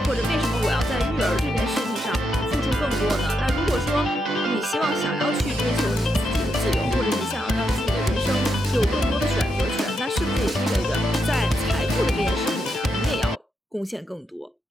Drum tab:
CC |x-------------|--------------|--------------|--------------|
RD |--------------|--------------|--------------|--------------|
HH |--x-x-x-x-x-x-|x-x-x-x-x-x-x-|x-x-x-x-x-x-x-|--------------|
SD |----o-o-o---o-|----o-o-------|--o-o-----o---|--------------|
BD |o-------o-o---|o-o-----o-o-o-|o-------o-o---|--------------|

CC |x-------------|--------------|--------------|--------------|
RD |--x-x-x-x-x-x-|x-x-x-x-x-x-x-|x-x-x-x-x-x-x-|x-x-x-x-x-x---|
HH |--------------|--------------|--------------|--------------|
SD |----o-o---o-o-|----o-----o---|--o-o-o-------|----o---o-oo-o|
BD |o-------o-o---|o-o-----o-o-o-|o-------o-o---|o-o-----o-o---|

CC |x-------------|--------------|
RD |x-x-x-x-x-x-x-|x-x-x-x-x-x-x-|
HH |--------------|--------------|
SD |----o-o-o-o-o-|----o-o---o---|
BD |o-------o-o---|o-o-----o-o-o-|